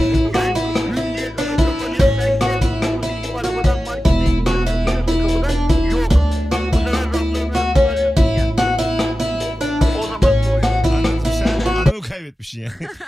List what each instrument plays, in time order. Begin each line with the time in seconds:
Already playing: upright bass A1, twelve-string acoustic guitar E4
0.14 kick, closed hi-hat
0.34 twelve-string acoustic guitar F#4, cross-stick, closed hi-hat
0.55 twelve-string acoustic guitar E4, closed hi-hat
0.75 cross-stick, closed hi-hat
0.96 twelve-string acoustic guitar E4, closed hi-hat
1.17 closed hi-hat
1.38 twelve-string acoustic guitar D4, closed hi-hat
1.58 twelve-string acoustic guitar E4, kick, closed hi-hat
1.79 closed hi-hat
1.99 upright bass A1, twelve-string acoustic guitar C#4, kick, closed hi-hat
2.21 closed hi-hat
2.41 twelve-string acoustic guitar F#4, cross-stick, closed hi-hat
2.61 twelve-string acoustic guitar E4, kick, closed hi-hat
2.82 cross-stick, closed hi-hat
3.03 twelve-string acoustic guitar E4, closed hi-hat
3.23 closed hi-hat
3.44 twelve-string acoustic guitar F#4, closed hi-hat
3.64 twelve-string acoustic guitar C#4, kick, closed hi-hat
3.85 closed hi-hat
4.05 upright bass E1, twelve-string acoustic guitar E4, kick, closed hi-hat
4.26 kick, closed hi-hat
4.46 twelve-string acoustic guitar F#4, cross-stick, closed hi-hat
4.66 twelve-string acoustic guitar E4, closed hi-hat
4.87 cross-stick, closed hi-hat
5.08 twelve-string acoustic guitar E4, closed hi-hat
5.28 closed hi-hat
5.49 twelve-string acoustic guitar D4, closed hi-hat
5.69 twelve-string acoustic guitar E4, kick, closed hi-hat
5.90 closed hi-hat
6.10 upright bass D2, twelve-string acoustic guitar D4, kick, closed hi-hat
6.31 closed hi-hat
6.51 twelve-string acoustic guitar F#4, cross-stick, closed hi-hat
6.73 twelve-string acoustic guitar E4, kick, closed hi-hat
6.93 cross-stick, closed hi-hat
7.14 twelve-string acoustic guitar E4, closed hi-hat
7.34 closed hi-hat
7.55 twelve-string acoustic guitar F#4, closed hi-hat
7.75 twelve-string acoustic guitar C#4, kick, closed hi-hat
7.96 closed hi-hat
8.17 upright bass A1, twelve-string acoustic guitar E4, kick, closed hi-hat
8.37 kick, closed hi-hat
8.58 twelve-string acoustic guitar F#4, cross-stick, closed hi-hat
8.79 twelve-string acoustic guitar E4, closed hi-hat
8.99 cross-stick, closed hi-hat
9.20 twelve-string acoustic guitar E4, closed hi-hat
9.40 closed hi-hat
9.61 twelve-string acoustic guitar D4, closed hi-hat
9.81 twelve-string acoustic guitar E4, kick, closed hi-hat
10.02 closed hi-hat
10.22 upright bass A1, twelve-string acoustic guitar C#4, kick, closed hi-hat
10.42 closed hi-hat
10.63 twelve-string acoustic guitar F#4, cross-stick, closed hi-hat
10.84 twelve-string acoustic guitar E4, kick, closed hi-hat
11.04 cross-stick, closed hi-hat
11.25 twelve-string acoustic guitar E4, closed hi-hat
11.45 snare
11.59 snare
11.66 twelve-string acoustic guitar F#4
11.86 twelve-string acoustic guitar C#4, kick, mid tom